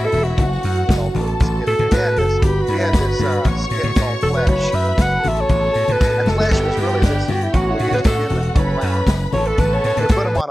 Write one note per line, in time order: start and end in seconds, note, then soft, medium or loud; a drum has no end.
0.00 0.37 C#3 medium
0.00 2.40 A3 medium
0.00 0.36 B3 medium
0.00 0.37 E4 medium
0.00 3.41 F#4 medium
0.00 0.37 E5 medium
0.05 0.25 A4 loud
0.12 0.31 E1 medium
0.12 open hi-hat medium
0.12 tambourine soft
0.12 muted conga soft
0.12 low conga medium
0.24 0.99 F#4 medium
0.24 closed hi-hat soft
0.38 0.56 F#1 medium
0.38 1.14 E3 medium
0.38 1.15 C#4 medium
0.38 1.14 F#4 medium
0.38 1.14 F#5 medium
0.38 kick loud
0.38 closed hi-hat medium
0.38 tambourine medium
0.38 muted conga soft
0.38 low conga medium
0.53 tambourine soft
0.63 0.82 F#2 loud
0.63 open hi-hat medium
0.63 tambourine medium
0.63 muted conga soft
0.76 closed hi-hat soft
0.89 1.07 F#1 medium
0.89 kick loud
0.89 snare medium
0.89 closed hi-hat medium
0.89 tambourine medium
0.89 muted conga soft
1.15 1.33 A1 medium
1.15 2.42 C#3 medium
1.15 2.42 B3 medium
1.15 2.41 A4 medium
1.15 2.40 A5 medium
1.15 open hi-hat medium
1.15 tambourine medium
1.15 muted conga soft
1.15 high conga medium
1.15 low conga medium
1.27 closed hi-hat soft
1.40 1.59 A1 medium
1.40 kick loud
1.40 closed hi-hat medium
1.40 tambourine medium
1.40 muted conga soft
1.40 high conga medium
1.66 1.76 A2 loud
1.66 1.95 A4 loud
1.66 open hi-hat medium
1.66 tambourine medium
1.79 1.88 A2 medium
1.79 closed hi-hat soft
1.79 high conga medium
1.91 2.19 A2 medium
1.91 2.20 B4 loud
1.91 kick loud
1.91 snare loud
1.91 closed hi-hat medium
1.91 tambourine medium
1.91 muted conga soft
2.05 snare soft
2.16 2.35 F#1 medium
2.16 2.45 A4 loud
2.16 open hi-hat medium
2.16 tambourine soft
2.16 low conga medium
2.29 closed hi-hat soft
2.42 2.61 G1 medium
2.42 3.44 D3 medium
2.42 3.44 G3 medium
2.42 4.46 B3 medium
2.42 2.63 G4 medium
2.42 3.44 B4 medium
2.42 3.44 B5 medium
2.42 kick loud
2.42 closed hi-hat medium
2.42 tambourine medium
2.42 muted conga soft
2.42 low conga medium
2.62 2.80 F#4 medium
2.67 2.96 G2 loud
2.67 open hi-hat medium
2.67 tambourine soft
2.78 2.97 E4 medium
2.78 closed hi-hat soft
2.78 tambourine soft
2.93 3.12 G1 loud
2.93 3.71 F#4 medium
2.93 kick loud
2.93 snare medium
2.93 closed hi-hat medium
2.93 tambourine loud
2.93 muted conga soft
3.19 3.38 G2 medium
3.19 open hi-hat medium
3.19 tambourine soft
3.19 high conga medium
3.19 low conga medium
3.32 closed hi-hat soft
3.44 3.63 A1 loud
3.44 4.46 C#3 medium
3.44 5.22 A3 medium
3.44 6.49 F#4 medium
3.44 4.46 C#5 medium
3.44 4.46 C#6 medium
3.44 kick loud
3.44 closed hi-hat medium
3.44 tambourine medium
3.44 muted conga soft
3.44 high conga medium
3.70 3.80 A2 medium
3.70 open hi-hat medium
3.70 tambourine medium
3.70 muted conga soft
3.83 3.92 A2 loud
3.83 closed hi-hat soft
3.83 tambourine soft
3.83 high conga medium
3.95 4.15 A2 medium
3.95 kick loud
3.95 snare loud
3.95 closed hi-hat medium
3.95 tambourine loud
3.95 muted conga soft
4.21 4.40 E1 medium
4.21 4.28 A4 medium
4.21 open hi-hat medium
4.21 tambourine medium
4.21 muted conga soft
4.21 low conga medium
4.34 4.50 B4 medium
4.34 closed hi-hat soft
4.47 4.66 F#1 medium
4.47 5.23 E3 medium
4.47 5.24 C#4 medium
4.47 5.23 B4 medium
4.47 4.76 C#5 loud
4.47 5.23 B5 medium
4.47 kick loud
4.47 closed hi-hat medium
4.47 tambourine medium
4.47 muted conga soft
4.47 low conga medium
4.60 tambourine soft
4.72 4.91 F#2 medium
4.72 4.87 E5 medium
4.72 open hi-hat medium
4.72 tambourine soft
4.72 muted conga soft
4.85 5.03 E5 medium
4.85 closed hi-hat soft
4.85 tambourine soft
4.98 5.16 F#1 medium
4.98 5.29 F#5 loud
4.98 kick loud
4.98 snare medium
4.98 closed hi-hat medium
4.98 tambourine loud
5.22 5.43 A1 loud
5.22 6.51 C#3 medium
5.22 6.51 A3 medium
5.22 8.53 B3 medium
5.22 6.49 A4 medium
5.22 6.49 A5 medium
5.22 open hi-hat medium
5.22 tambourine soft
5.22 muted conga soft
5.22 high conga medium
5.22 low conga medium
5.28 5.42 E5 loud
5.36 5.94 C#5 loud
5.36 closed hi-hat soft
5.36 tambourine soft
5.49 5.68 A1 medium
5.49 kick loud
5.49 closed hi-hat medium
5.49 tambourine medium
5.49 muted conga soft
5.49 high conga medium
5.74 5.84 A2 medium
5.74 open hi-hat medium
5.74 tambourine medium
5.74 muted conga soft
5.88 5.98 A2 medium
5.88 closed hi-hat soft
5.88 tambourine soft
5.88 high conga medium
5.92 6.31 B4 loud
6.01 6.28 A2 medium
6.01 kick loud
6.01 snare medium
6.01 tambourine medium
6.01 muted conga soft
6.26 6.45 F#1 medium
6.26 6.82 A4 medium
6.26 snare medium
6.26 tambourine medium
6.26 muted conga soft
6.26 high conga soft
6.26 low conga medium
6.40 snare medium
6.51 6.70 G1 medium
6.51 7.53 D3 medium
6.51 7.53 G3 medium
6.51 7.27 B3 medium
6.51 7.52 G4 medium
6.51 7.27 G4 medium
6.51 7.27 B4 medium
6.51 7.52 G5 medium
6.51 kick loud
6.51 tambourine medium
6.51 crash medium
6.51 muted conga soft
6.51 low conga medium
6.76 7.04 G2 loud
6.76 6.94 G4 medium
6.76 open hi-hat medium
6.76 tambourine medium
6.76 muted conga soft
6.89 7.04 F#4 medium
6.89 closed hi-hat soft
6.89 tambourine soft
7.02 7.21 G1 loud
7.02 7.32 D4 medium
7.02 kick medium
7.02 snare medium
7.02 closed hi-hat medium
7.02 tambourine medium
7.28 7.47 G2 medium
7.28 7.45 F#4 medium
7.28 open hi-hat medium
7.28 tambourine medium
7.28 muted conga soft
7.28 high conga medium
7.28 low conga medium
7.41 7.57 E4 medium
7.41 closed hi-hat soft
7.53 7.72 A1 loud
7.53 8.55 C#3 medium
7.53 8.55 A3 medium
7.53 8.29 C#4 medium
7.53 8.29 E4 medium
7.53 8.29 F#4 medium
7.53 8.55 F#4 medium
7.53 7.72 F#4 medium
7.53 8.29 C#5 medium
7.53 8.55 F#5 medium
7.53 kick loud
7.53 closed hi-hat soft
7.53 tambourine medium
7.53 high conga medium
7.70 7.81 E4 medium
7.79 7.89 A2 loud
7.79 7.93 F#4 medium
7.79 open hi-hat soft
7.79 tambourine medium
7.79 muted conga soft
7.91 8.02 A2 loud
7.91 7.99 B4 medium
7.91 closed hi-hat soft
7.91 high conga medium
8.04 8.23 A2 loud
8.04 8.54 A4 medium
8.04 kick loud
8.04 snare loud
8.04 closed hi-hat medium
8.04 tambourine loud
8.19 snare soft
8.29 8.49 E1 medium
8.29 open hi-hat medium
8.29 tambourine medium
8.29 muted conga soft
8.29 low conga medium
8.43 closed hi-hat soft
8.56 8.74 F#1 loud
8.56 9.33 E3 medium
8.56 10.41 A3 medium
8.56 9.06 C#4 medium
8.56 9.33 C#4 medium
8.56 9.06 F#4 medium
8.56 9.06 A4 medium
8.56 9.32 B4 medium
8.56 9.06 C#5 medium
8.56 9.32 B5 medium
8.56 kick loud
8.56 closed hi-hat medium
8.56 tambourine medium
8.56 muted conga soft
8.56 low conga medium
8.81 9.00 F#2 loud
8.81 open hi-hat medium
8.81 tambourine medium
8.94 closed hi-hat soft
8.94 tambourine soft
9.07 9.25 F#1 loud
9.07 kick medium
9.07 snare loud
9.07 closed hi-hat medium
9.07 tambourine loud
9.33 9.51 A1 loud
9.33 10.41 C#3 medium
9.33 10.41 B3 medium
9.33 10.34 B3 medium
9.33 10.34 E4 medium
9.33 10.33 F#4 medium
9.33 10.41 A4 medium
9.33 10.34 B4 medium
9.33 9.48 C#5 medium
9.33 10.41 A5 medium
9.33 open hi-hat medium
9.33 tambourine soft
9.33 high conga medium
9.33 low conga medium
9.45 9.61 A4 loud
9.45 closed hi-hat soft
9.58 9.77 A1 loud
9.58 9.75 B4 medium
9.58 kick loud
9.58 closed hi-hat medium
9.58 tambourine medium
9.58 high conga medium
9.73 9.85 C#5 medium
9.84 9.93 A2 medium
9.84 10.01 C#5 medium
9.84 open hi-hat soft
9.84 tambourine medium
9.84 muted conga soft
9.97 10.06 A2 medium
9.97 10.11 B4 medium
9.97 closed hi-hat soft
9.97 tambourine soft
9.97 high conga medium
10.09 10.37 A2 loud
10.09 10.26 A4 loud
10.09 kick loud
10.09 snare loud
10.09 closed hi-hat medium
10.09 tambourine loud
10.24 10.39 B4 loud
10.35 10.41 F#1 medium
10.35 10.41 C#5 loud
10.35 open hi-hat medium
10.35 tambourine medium
10.35 muted conga soft
10.35 low conga medium